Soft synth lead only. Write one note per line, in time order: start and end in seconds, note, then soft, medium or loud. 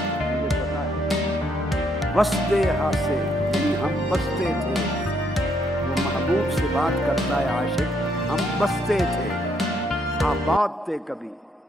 0.00 0.22 F5 loud
0.20 0.51 D#5 loud
0.50 1.42 D5 loud
1.41 1.73 D#5 loud
1.72 2.01 D5 loud
2.02 2.16 F5 loud
2.18 2.35 D#5 medium
2.33 2.65 F5 loud
2.63 2.95 D#5 loud
2.94 3.86 D5 loud
3.85 4.17 C5 medium
4.15 4.47 A#4 loud
4.45 4.61 F5 loud
4.60 4.78 D#5 medium
4.76 5.07 F5 loud
5.05 5.38 D#5 loud
5.36 6.29 D5 loud
6.27 6.57 C5 loud
6.58 6.89 A#4 loud
6.87 7.02 C5 medium
7.02 7.19 D5 medium
7.18 7.49 D#5 loud
7.47 7.80 C5 loud
7.78 8.40 D5 loud
8.39 9.01 G5 loud
8.99 9.29 F5 loud
9.30 9.46 F5 loud
9.44 9.61 D#5 loud
9.60 10.22 F5 loud
10.20 10.57 A#4 loud